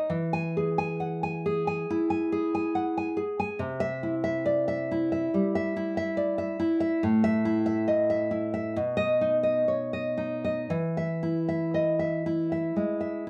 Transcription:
Already playing: D#4 C#5 D#5
0.10 E3
0.33 G#5
0.57 G#4
0.78 G#5
1.00 F#5
1.23 G#5
1.46 G#4
1.67 G#5
1.90 E4
2.10 G#5
2.32 G#4
2.55 G#5
2.75 F#5
2.97 G#5
3.17 G#4
3.40 G#5
3.59 C3
3.80 E5
4.03 E4
4.24 E5
4.46 D5
4.68 E5
4.91 E4
5.12 E5
5.34 G3
5.55 E5
5.76 E4
5.97 E5
6.17 D5
6.38 E5
6.60 E4
6.80 E5
7.03 A2
7.24 E5
7.45 E4
7.66 E5
7.88 D#5
8.10 E5
8.31 E4
8.54 E5
8.76 B2
8.97 D#5
9.21 D#4
9.43 D#5
9.68 C#5
9.93 D#5
10.17 D#4
10.45 D#5
10.70 E3
10.97 E5
11.23 E4
11.49 E5
11.74 D#5
11.99 E5
12.26 E4
12.52 E5
12.76 G#3
13.01 E5

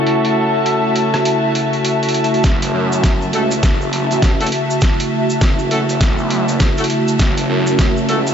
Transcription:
Already playing: C#3 A3 C#4 E4 F#4 A4 E5 A5
0.07 closed hi-hat
0.25 closed hi-hat
0.66 closed hi-hat
0.96 closed hi-hat
1.14 cross-stick, closed hi-hat
1.25 closed hi-hat
1.55 closed hi-hat
1.73 closed hi-hat
1.85 closed hi-hat
2.03 closed hi-hat
2.09 closed hi-hat
2.14 closed hi-hat
2.24 closed hi-hat
2.34 closed hi-hat
2.44 F#1 C#3 A3 E4 F#4, kick, snare, closed hi-hat, cabasa
2.62 closed hi-hat, cabasa
2.74 F#2
2.92 cabasa
3.04 kick, snare, closed hi-hat, cabasa
3.22 cabasa
3.33 C#2 A3 C#4 E4 F#4 A4, closed hi-hat
3.51 closed hi-hat, cabasa
3.63 F#1, kick, snare, closed hi-hat, cabasa
3.81 cabasa
3.93 closed hi-hat
4.11 A1, closed hi-hat, cabasa
4.22 kick, snare, closed hi-hat, cabasa
4.41 A3 C#4 E4 F#4 A4, closed hi-hat, cabasa
4.46 closed hi-hat
4.52 closed hi-hat
4.70 cabasa
4.81 kick, snare, closed hi-hat, cabasa
5.00 closed hi-hat, cabasa
5.30 cabasa
5.41 F#1, kick, snare, closed hi-hat, cabasa
5.59 cabasa
5.71 A3 C#4 E4 F#4 A4, closed hi-hat
5.89 F#1, closed hi-hat, cabasa
6.01 kick, snare, closed hi-hat, cabasa
6.18 B1, cabasa
6.30 closed hi-hat
6.48 F#1, closed hi-hat, cabasa
6.60 kick, snare, closed hi-hat, cabasa
6.77 A3 C#4 E4 F#4 A4, closed hi-hat, cabasa
6.84 closed hi-hat
6.90 closed hi-hat
7.08 cabasa
7.19 F#1, kick, snare, closed hi-hat, cabasa
7.37 closed hi-hat, cabasa
7.49 F#2
7.67 cabasa
7.79 kick, snare, closed hi-hat, cabasa
7.97 cabasa
8.08 C#2 A3 C#4 E4 F#4 A4, closed hi-hat
8.27 closed hi-hat, cabasa

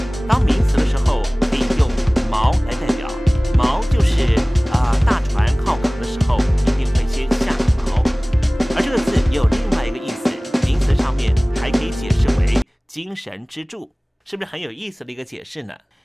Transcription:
Already playing: G1 A#3 F4 G4 A4
0.13 closed hi-hat
0.32 G1, kick, closed hi-hat
0.41 kick
0.49 snare, closed hi-hat
0.60 G1
0.69 closed hi-hat
0.78 snare, closed hi-hat
0.97 closed hi-hat
1.06 D1, closed hi-hat
1.24 closed hi-hat
1.42 snare, closed hi-hat
1.52 snare, closed hi-hat
1.60 snare, closed hi-hat
1.70 snare, closed hi-hat
1.79 D1 D4 E4 C5, kick, closed hi-hat
1.88 snare
1.97 snare, closed hi-hat
2.07 kick
2.16 snare, closed hi-hat
2.34 closed hi-hat
2.44 kick
2.52 kick, closed hi-hat
2.71 snare, closed hi-hat
2.89 snare, closed hi-hat
3.09 closed hi-hat
3.27 D1, kick, closed hi-hat
3.35 kick
3.45 closed hi-hat
3.54 D1, kick
3.63 snare, closed hi-hat
3.82 closed hi-hat
3.91 kick
4.00 A1, kick, closed hi-hat
4.10 snare
4.18 F1, snare, closed hi-hat
4.28 kick
4.37 snare, closed hi-hat
4.55 kick, closed hi-hat
4.65 snare
4.74 G1 A#3 G4 A4, kick, closed hi-hat
4.83 snare
4.93 snare, closed hi-hat
5.01 kick
5.11 snare, closed hi-hat
5.29 closed hi-hat
5.39 kick
5.47 kick, closed hi-hat
5.66 snare, closed hi-hat
5.84 snare, closed hi-hat
6.03 closed hi-hat
6.21 G1, kick, closed hi-hat
6.29 kick
6.39 snare, closed hi-hat
6.49 G1
6.58 closed hi-hat
6.67 snare, closed hi-hat
6.85 closed hi-hat
6.95 D1, closed hi-hat
7.13 closed hi-hat
7.31 snare, closed hi-hat
7.41 snare, closed hi-hat
7.50 snare, closed hi-hat
7.59 snare, closed hi-hat
7.68 D1 D4 E4 F4 C5, kick, closed hi-hat
7.77 snare
7.86 snare, closed hi-hat
7.96 kick
8.05 snare, closed hi-hat
8.23 closed hi-hat
8.33 kick
8.43 kick, closed hi-hat
8.60 snare, closed hi-hat
8.70 snare, closed hi-hat
8.79 snare, closed hi-hat
8.97 snare, closed hi-hat
9.07 snare, closed hi-hat
9.15 D1, snare, closed hi-hat
9.26 kick
9.34 closed hi-hat
9.43 D1, kick
9.52 snare, closed hi-hat
9.72 snare, closed hi-hat
10.08 snare, closed hi-hat
10.25 snare, closed hi-hat
10.45 closed hi-hat
10.54 snare, closed hi-hat
10.62 G1 A#3 G4 A4, kick, closed hi-hat
10.72 snare
10.81 snare, closed hi-hat
10.90 kick
10.99 snare, closed hi-hat
11.18 closed hi-hat
11.28 kick
11.37 kick, closed hi-hat
11.56 snare, closed hi-hat
11.74 snare, closed hi-hat
11.92 closed hi-hat
12.10 G1, kick, closed hi-hat
12.19 kick
12.28 snare, closed hi-hat
12.38 G1
12.47 closed hi-hat
12.55 snare, closed hi-hat

